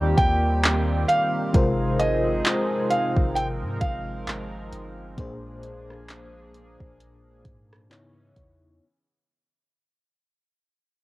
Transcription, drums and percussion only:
0.18 kick medium
0.18 closed hi-hat medium
0.64 clap loud
0.64 closed hi-hat medium
1.09 closed hi-hat medium
1.54 kick loud
1.54 closed hi-hat medium
2.00 closed hi-hat medium
2.45 clap loud
2.45 closed hi-hat medium
2.91 closed hi-hat medium
3.17 kick medium
3.36 closed hi-hat medium
3.81 kick medium
3.81 closed hi-hat medium
4.27 clap loud
4.27 closed hi-hat medium
4.73 closed hi-hat medium
5.18 kick loud
5.18 closed hi-hat medium
5.63 closed hi-hat medium
5.90 cross-stick medium
6.09 clap loud
6.09 closed hi-hat medium
6.54 closed hi-hat medium
6.80 kick medium
7.00 closed hi-hat medium
7.45 kick medium
7.45 closed hi-hat medium
7.73 cross-stick loud
7.91 clap loud
7.91 closed hi-hat medium
8.36 kick medium
8.36 closed hi-hat medium

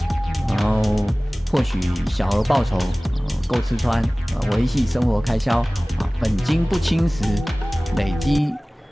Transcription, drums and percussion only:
0.10 kick loud
0.10 closed hi-hat medium
0.35 open hi-hat loud
0.48 closed hi-hat medium
0.59 kick loud
0.59 clap loud
0.59 closed hi-hat medium
0.84 open hi-hat loud
0.98 closed hi-hat medium
1.08 kick loud
1.08 closed hi-hat medium
1.33 open hi-hat loud
1.47 closed hi-hat medium
1.58 kick loud
1.58 clap loud
1.58 closed hi-hat soft
1.71 clap soft
1.82 open hi-hat loud
1.96 closed hi-hat medium
2.07 kick loud
2.07 closed hi-hat medium
2.31 open hi-hat loud
2.45 closed hi-hat medium
2.56 kick loud
2.56 clap loud
2.56 closed hi-hat soft
2.81 clap soft
2.81 open hi-hat loud
2.94 closed hi-hat medium
3.05 kick loud
3.05 closed hi-hat soft
3.30 open hi-hat loud
3.43 closed hi-hat medium
3.54 kick loud
3.54 clap loud
3.54 closed hi-hat soft
3.79 open hi-hat loud
3.93 closed hi-hat medium
4.04 kick loud
4.04 closed hi-hat medium
4.28 open hi-hat loud
4.42 closed hi-hat medium
4.53 kick loud
4.53 clap loud
4.53 closed hi-hat soft
4.77 open hi-hat loud
4.91 closed hi-hat medium
5.02 kick loud
5.02 closed hi-hat soft
5.27 open hi-hat loud
5.40 closed hi-hat medium
5.51 kick loud
5.51 clap loud
5.51 closed hi-hat soft
5.65 clap soft
5.76 open hi-hat loud
5.89 closed hi-hat medium
6.00 kick loud
6.00 cross-stick medium
6.00 closed hi-hat medium
6.25 open hi-hat loud
6.39 closed hi-hat medium
6.49 kick loud
6.49 cross-stick soft
6.49 clap loud
6.49 closed hi-hat soft
6.74 clap soft
6.74 open hi-hat loud
6.88 cross-stick medium
6.88 closed hi-hat medium
6.99 kick loud
6.99 closed hi-hat medium
7.23 cross-stick soft
7.23 open hi-hat loud
7.37 closed hi-hat medium
7.48 kick loud
7.48 clap loud
7.48 closed hi-hat soft
7.62 cross-stick medium
7.72 open hi-hat loud
7.86 closed hi-hat medium
7.97 kick loud
7.97 cross-stick medium
7.97 closed hi-hat medium
8.22 open hi-hat loud
8.35 closed hi-hat medium

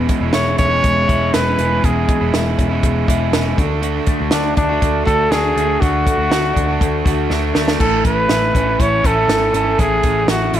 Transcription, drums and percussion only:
0.09 kick medium
0.09 closed hi-hat medium
0.33 snare loud
0.33 closed hi-hat medium
0.58 kick medium
0.58 closed hi-hat medium
0.84 kick medium
0.84 closed hi-hat medium
1.09 kick medium
1.09 closed hi-hat medium
1.34 snare loud
1.34 closed hi-hat medium
1.59 closed hi-hat medium
1.84 kick medium
1.84 closed hi-hat medium
2.09 kick medium
2.09 closed hi-hat medium
2.34 snare loud
2.34 closed hi-hat medium
2.59 kick medium
2.59 closed hi-hat medium
2.83 kick medium
2.83 closed hi-hat medium
3.08 kick medium
3.08 closed hi-hat medium
3.33 snare loud
3.33 closed hi-hat medium
3.58 kick loud
3.58 closed hi-hat medium
3.83 closed hi-hat medium
4.07 kick medium
4.07 closed hi-hat medium
4.31 snare loud
4.31 closed hi-hat medium
4.57 kick medium
4.57 closed hi-hat medium
4.82 kick medium
4.82 closed hi-hat medium
5.07 kick medium
5.07 closed hi-hat medium
5.32 snare loud
5.32 closed hi-hat medium
5.58 closed hi-hat medium
5.82 kick medium
5.82 closed hi-hat medium
6.07 kick medium
6.07 closed hi-hat medium
6.32 snare loud
6.32 closed hi-hat medium
6.57 kick medium
6.57 closed hi-hat medium
6.81 kick medium
6.81 closed hi-hat medium
7.06 kick medium
7.06 closed hi-hat medium
7.30 snare medium
7.55 snare medium
7.68 snare medium
7.80 kick medium
7.80 crash medium
8.05 kick medium
8.05 closed hi-hat medium
8.29 snare loud
8.29 closed hi-hat medium
8.55 kick medium
8.55 closed hi-hat medium
8.80 kick medium
8.80 closed hi-hat medium
9.04 kick medium
9.04 closed hi-hat medium
9.29 snare loud
9.29 closed hi-hat medium
9.54 closed hi-hat medium
9.79 kick medium
9.79 closed hi-hat medium
10.03 kick medium
10.03 closed hi-hat medium
10.28 snare loud
10.28 closed hi-hat medium
10.54 closed hi-hat medium

